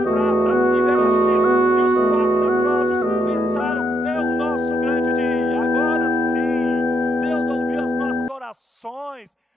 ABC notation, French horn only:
X:1
M:4/4
L:1/8
Q:1/4=58
K:Em
V:1 name="French horn"
A, B, A, B, A, B, A, B, | B,8 |]